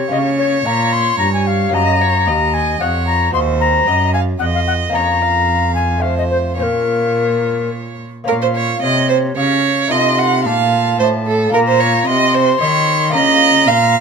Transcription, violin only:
Already playing: C#5
1.74 D#5
2.01 C#5
2.28 D#5
2.81 C#5
3.33 C5
3.87 D#5
4.14 F5
4.41 D#5
4.95 C#5
5.22 F5
6.03 C5
6.59 C#5
8.28 A#4
8.42 C5
8.55 C#5
8.82 D#5
9.09 C5
9.36 C#5
9.91 D#5
10.18 F#5
10.45 F5
10.99 C5
11.26 A4
11.54 A#4
11.68 C5
11.80 C#5
12.07 D#5
12.34 C5
12.61 C#5
13.14 D#5
13.67 F5

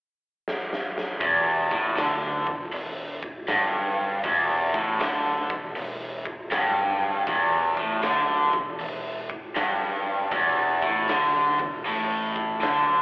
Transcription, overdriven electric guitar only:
1.21 E2
1.71 A2
1.96 D3
2.47 E2
2.73 E2
3.48 G2
4.24 E2
4.74 A2
5.00 D3
5.51 E2
5.76 E2
6.51 G2
7.27 E2
7.78 A2
8.03 D3
8.54 E2
8.80 E2
9.56 G2
10.32 E2
10.83 A2
11.10 D3
11.59 E2
11.85 A2
12.61 D3

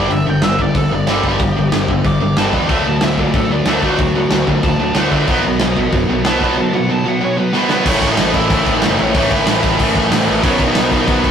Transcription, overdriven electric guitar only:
Already playing: D3 G3
0.11 G2 D3
0.27 G2 D3
0.42 G2 D3
0.59 G2 D3
0.75 G2 D3
0.91 G2 D3
1.07 G2 D3 G3
1.24 G2 D3 G3
1.40 G2 D3
1.56 G2 D3
1.72 G2 D3
1.89 G2 D3
2.04 G2 D3
2.20 G2 D3
2.37 G2 D3 G3
2.53 G2 D3 G3
2.69 D3 F#3 A3
2.86 D3 F#3
3.02 D3 F#3
3.19 D3 F#3
3.34 D3 F#3
3.51 D3 F#3
3.67 D3 F#3 A3
3.83 D3 F#3 A3
4.00 D3 F#3
4.16 D3 F#3
4.31 D3 F#3
4.47 D3 F#3
4.64 D3 F#3
4.80 D3 F#3
4.95 D3 F#3 A3
5.11 D3 F#3 A3
5.28 B2 F#3 B3
5.45 B2 F#3
5.61 B2 F#3
5.77 B2 F#3
5.93 B2 F#3
6.09 B2 F#3
6.25 B2 F#3 B3
6.41 B2 F#3 B3
6.57 B2 F#3
6.73 B2 F#3
6.90 B2 F#3
7.06 B2 F#3
7.21 B2 F#3
7.37 B2 F#3
7.53 B2 F#3 B3
7.70 B2 F#3 B3
7.85 A2 E3 A3 C#4 E4
9.14 A2 E3 A3 C#4 E4
10.43 B2 D#3 F#3 B3 D#4

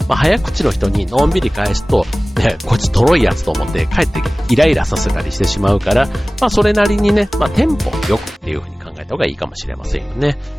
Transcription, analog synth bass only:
0.13 A1
0.24 A1
0.37 A1
0.71 B1
0.84 A1
0.95 A1
1.19 A1
1.31 A1
1.66 A1
2.02 A1
2.13 A1
2.84 A1
3.08 A1
3.20 A1
3.55 A1
3.91 A1
4.02 A1
4.15 A1
4.39 A1
4.62 B1
4.73 A1
4.97 A1
5.10 A1
5.44 A1
5.80 A1
5.91 A1
6.62 A1
6.86 A1
6.99 A1
7.33 A1
7.69 A1
7.80 A1
7.93 A1

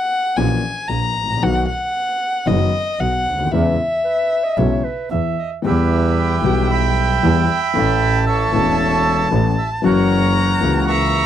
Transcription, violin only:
Already playing: F#5
0.37 G#5
0.89 A#5
1.43 F#5
1.68 F#5
2.47 D#5
3.00 F#5
3.52 E5
5.65 G5
7.75 A5
9.85 A#5
10.89 A#5

